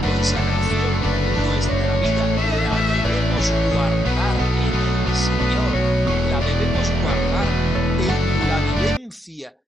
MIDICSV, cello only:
0, 0, Header, 1, 2, 480
1, 0, Start_track
1, 0, Key_signature, 3, "major"
1, 0, Tempo, 671141
1, 20, Time_signature, 6, 3, 24, 8
1, 6415, End_track
2, 0, Start_track
2, 0, Title_t, "Cello"
2, 0, Program_c, 0, 42
2, 12, Note_on_c, 0, 71, 104
2, 257, Note_on_c, 0, 69, 109
2, 268, Note_off_c, 0, 71, 0
2, 729, Note_off_c, 0, 69, 0
2, 733, Note_on_c, 0, 71, 102
2, 1208, Note_on_c, 0, 73, 106
2, 1219, Note_off_c, 0, 71, 0
2, 1694, Note_on_c, 0, 76, 106
2, 1704, Note_off_c, 0, 73, 0
2, 1932, Note_off_c, 0, 76, 0
2, 1937, Note_on_c, 0, 76, 119
2, 2178, Note_on_c, 0, 74, 102
2, 2188, Note_off_c, 0, 76, 0
2, 2427, Note_on_c, 0, 73, 118
2, 2438, Note_off_c, 0, 74, 0
2, 2908, Note_on_c, 0, 71, 99
2, 2919, Note_off_c, 0, 73, 0
2, 3142, Note_on_c, 0, 69, 86
2, 3152, Note_off_c, 0, 71, 0
2, 3615, Note_on_c, 0, 71, 102
2, 3625, Note_off_c, 0, 69, 0
2, 4091, Note_off_c, 0, 71, 0
2, 4095, Note_on_c, 0, 73, 109
2, 4585, Note_on_c, 0, 74, 98
2, 4596, Note_off_c, 0, 73, 0
2, 5053, Note_off_c, 0, 74, 0
2, 5058, Note_on_c, 0, 73, 102
2, 5302, Note_on_c, 0, 71, 95
2, 5313, Note_off_c, 0, 73, 0
2, 5787, Note_on_c, 0, 69, 109
2, 5798, Note_off_c, 0, 71, 0
2, 6258, Note_off_c, 0, 69, 0
2, 6262, Note_on_c, 0, 74, 111
2, 6415, Note_off_c, 0, 74, 0
2, 6415, End_track
0, 0, End_of_file